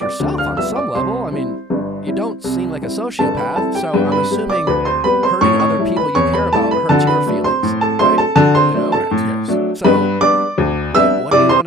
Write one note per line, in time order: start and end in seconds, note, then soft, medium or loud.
0.00 0.36 D5 medium
0.00 0.36 D6 medium
0.20 0.52 D2 medium
0.20 0.52 D3 medium
0.38 0.56 F5 medium
0.38 0.57 F6 medium
0.57 0.78 G3 soft
0.57 0.78 B3 soft
0.57 0.79 F4 soft
0.57 0.75 E5 medium
0.57 0.76 E6 medium
0.76 0.94 D5 medium
0.76 0.95 D6 medium
0.95 1.27 C2 medium
0.95 1.27 C3 medium
0.95 3.52 C5 medium
0.95 3.04 C6 medium
1.32 1.52 G3 soft
1.32 1.53 C4 soft
1.32 1.53 E4 soft
1.70 2.02 G1 medium
1.70 2.02 G2 medium
2.07 2.27 G3 soft
2.07 2.28 C4 soft
2.07 2.28 E4 medium
2.44 2.76 C2 medium
2.44 2.76 C3 medium
2.82 3.02 G3 soft
2.82 3.02 C4 soft
2.82 3.03 E4 soft
3.19 3.50 G1 medium
3.19 3.50 G2 medium
3.19 3.36 A4 medium
3.19 3.37 A5 medium
3.37 3.55 B4 soft
3.37 3.56 B5 medium
3.56 3.76 G3 soft
3.56 3.77 C4 soft
3.56 3.77 E4 soft
3.56 3.74 A4 medium
3.56 3.74 A5 medium
3.75 4.10 G4 medium
3.75 4.10 G5 medium
3.94 4.25 G2 loud
3.94 4.15 B3 medium
4.12 4.47 B4 medium
4.12 4.47 B5 medium
4.31 4.51 G3 soft
4.31 4.52 B3 soft
4.31 4.52 G4 medium
4.50 4.67 D5 medium
4.50 4.68 D6 medium
4.67 4.99 D2 medium
4.67 4.85 B4 medium
4.67 4.86 B5 loud
4.85 5.03 C5 medium
4.85 5.04 C6 medium
5.04 5.25 G3 medium
5.04 5.25 B3 medium
5.04 5.25 G4 medium
5.04 5.22 B4 medium
5.04 5.23 B5 loud
5.23 5.41 C5 medium
5.23 5.41 C6 medium
5.41 5.73 A2 loud
5.41 5.63 C#4 medium
5.41 5.59 C#5 medium
5.41 5.58 C#6 loud
5.60 5.95 C#5 medium
5.60 5.95 C#6 medium
5.79 5.99 G3 medium
5.79 5.99 A3 medium
5.79 5.99 E4 medium
5.97 6.14 B4 medium
5.97 6.15 B5 medium
6.15 6.47 E2 medium
6.15 6.33 C#5 medium
6.15 6.34 C#6 loud
6.33 6.51 B4 medium
6.33 6.52 B5 medium
6.53 6.73 G3 medium
6.53 6.73 A3 medium
6.53 6.74 E4 medium
6.53 6.70 A4 medium
6.53 6.71 A5 loud
6.71 6.89 B4 medium
6.71 6.89 B5 medium
6.89 7.21 D3 loud
6.89 7.11 F#4 medium
6.89 7.07 A4 medium
6.89 7.08 A5 loud
7.07 7.42 B4 medium
7.07 7.42 B5 loud
7.26 7.46 F#3 medium
7.26 7.47 A3 medium
7.26 7.47 D4 medium
7.44 7.79 C5 medium
7.44 7.79 C6 loud
7.63 7.94 A2 medium
7.81 7.99 A4 medium
7.81 8.00 A5 medium
7.99 8.20 F#3 medium
7.99 8.20 A3 medium
7.99 8.20 D4 medium
7.99 8.17 C5 medium
7.99 8.18 C6 loud
8.18 8.35 A4 medium
8.18 8.34 A5 loud
8.36 8.67 D3 loud
8.36 8.58 F#4 medium
8.36 8.54 A4 medium
8.36 8.54 A5 loud
8.55 8.90 C5 medium
8.55 8.84 C6 loud
8.74 8.94 F#3 medium
8.74 8.94 A3 medium
8.74 8.95 D4 medium
8.92 9.27 A4 medium
8.92 9.21 A5 medium
9.11 9.42 A2 medium
9.48 9.68 F#3 medium
9.48 9.68 A3 medium
9.48 9.69 D4 medium
9.84 10.16 G2 loud
9.84 10.06 B3 medium
9.84 10.19 B4 loud
9.84 10.14 B5 loud
10.21 10.41 G3 medium
10.21 10.41 B3 medium
10.21 10.42 D4 medium
10.21 10.91 D5 loud
10.21 10.80 D6 loud
10.58 10.89 D2 loud
10.95 11.15 G3 medium
10.95 11.15 B3 medium
10.95 11.16 D4 medium
10.95 11.29 E5 loud
10.95 11.24 E6 loud
11.31 11.62 C3 loud
11.31 11.53 E4 medium
11.31 11.49 D5 loud
11.31 11.50 D6 loud
11.49 11.62 C5 medium
11.49 11.62 C6 loud